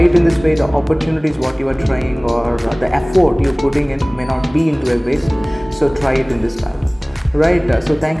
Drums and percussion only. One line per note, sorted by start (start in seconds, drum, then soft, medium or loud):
0.16 closed hi-hat medium
0.56 closed hi-hat medium
0.56 tambourine soft
1.01 snare loud
1.01 closed hi-hat medium
1.27 closed hi-hat soft
1.42 closed hi-hat medium
1.42 tambourine medium
1.85 kick loud
1.85 closed hi-hat medium
2.28 closed hi-hat medium
2.28 tambourine soft
2.72 snare loud
2.72 closed hi-hat medium
3.13 closed hi-hat medium
3.13 tambourine medium
3.39 kick medium
3.59 closed hi-hat medium
3.99 kick medium
3.99 closed hi-hat medium
3.99 tambourine soft
4.44 snare loud
4.44 closed hi-hat medium
4.85 closed hi-hat medium
4.85 tambourine medium
5.13 closed hi-hat soft
5.28 kick loud
5.28 closed hi-hat medium
5.71 closed hi-hat medium
5.71 tambourine soft
6.16 snare loud
6.16 closed hi-hat medium
6.56 closed hi-hat medium
6.56 tambourine medium
6.82 kick medium
7.02 closed hi-hat medium
7.25 kick medium
7.42 closed hi-hat medium
7.42 tambourine soft
7.69 kick medium
7.86 snare medium
7.86 closed hi-hat medium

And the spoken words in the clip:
it in this way the opportunities what you are trying or uh, the effort you're putting in may not be into a so try it in this style right uh, so thank